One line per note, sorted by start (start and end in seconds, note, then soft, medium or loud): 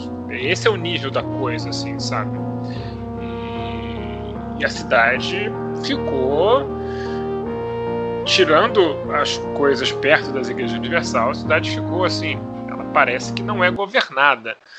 0.00 0.43 F#1 soft
0.00 0.44 F#2 soft
0.00 0.43 F#3 soft
0.00 0.44 A#3 soft
0.00 0.40 B3 medium
0.00 0.43 D#4 soft
0.39 0.80 A#0 soft
0.39 0.80 A#1 soft
0.39 0.93 A#3 medium
0.81 1.17 F3 soft
0.81 1.17 A#3 soft
0.81 1.18 C#4 soft
1.21 1.59 A#0 medium
1.21 1.59 A#1 soft
1.21 1.62 D#4 medium
1.60 1.95 F3 soft
1.60 1.95 A#3 soft
1.60 2.00 C#4 medium
1.60 1.95 C#4 soft
1.98 2.36 A#0 medium
1.98 2.36 A#1 soft
1.98 2.77 B3 medium
2.36 2.72 F3 soft
2.36 2.72 A#3 soft
2.36 2.72 C#4 soft
2.75 3.15 C#1 soft
2.75 3.15 C#2 medium
2.75 3.99 A#3 loud
3.17 3.53 F3 soft
3.17 3.53 A#3 soft
3.56 3.95 C#1 medium
3.56 3.95 C#2 medium
3.97 4.32 F3 soft
3.97 4.37 G#3 medium
3.97 4.33 A#3 soft
4.35 4.74 C#1 medium
4.35 4.74 C#2 medium
4.35 4.75 A#3 medium
4.76 5.11 F3 soft
4.76 5.11 A#3 medium
5.14 5.53 D#1 medium
5.14 5.53 D#2 medium
5.14 5.89 G4 medium
5.54 5.89 D#3 soft
5.54 5.89 A#3 soft
5.54 5.89 D#4 medium
5.91 6.28 D#1 medium
5.91 6.29 D#2 medium
5.91 6.30 A#4 loud
6.28 6.64 D#3 soft
6.28 6.64 A#3 soft
6.28 6.64 D#4 soft
6.28 6.68 G#4 loud
6.66 7.05 D#1 medium
6.66 7.05 D#2 medium
6.66 7.45 G4 loud
7.05 7.42 D#3 medium
7.05 7.42 A#3 soft
7.05 7.42 D#4 medium
7.44 7.85 A#0 medium
7.44 7.84 A#1 medium
7.44 8.27 A#4 loud
7.86 8.22 F3 soft
7.86 8.22 A#3 medium
7.86 8.22 D4 medium
8.25 8.64 A#0 medium
8.25 8.65 A#1 medium
8.25 8.64 D5 loud
8.65 9.00 F3 soft
8.65 9.01 A#3 soft
8.65 9.00 D4 soft
8.65 9.07 C5 loud
9.04 9.41 A#0 medium
9.04 9.41 A#1 medium
9.04 9.80 A#4 loud
9.43 9.78 F3 soft
9.43 9.78 A#3 soft
9.43 9.79 D4 medium
9.81 10.21 D#1 medium
9.81 10.21 D#2 medium
9.81 10.22 G#4 loud
10.21 10.58 G3 soft
10.21 10.58 A#3 soft
10.21 10.59 D#4 soft
10.21 10.64 G4 medium
10.62 11.02 D#1 medium
10.62 11.02 D#2 medium
10.62 11.17 F4 medium
11.04 11.42 G3 soft
11.04 11.42 A#3 soft
11.04 11.42 D#4 soft
11.45 11.87 G#1 medium
11.45 11.87 G#2 medium
11.45 12.34 D#4 medium
11.89 12.28 G#3 soft
11.89 12.28 C4 soft
11.89 12.29 D#4 soft
12.32 12.76 A#1 medium
12.32 12.76 A#2 medium
12.32 13.23 C4 medium
12.77 13.18 G3 soft
12.77 13.18 A#3 soft
12.77 13.18 D#4 soft
13.22 13.65 A#1 medium
13.22 13.65 A#2 soft
13.22 13.76 A#3 medium
13.67 13.76 G3 soft
13.67 13.76 A#3 soft
13.67 13.76 D#4 soft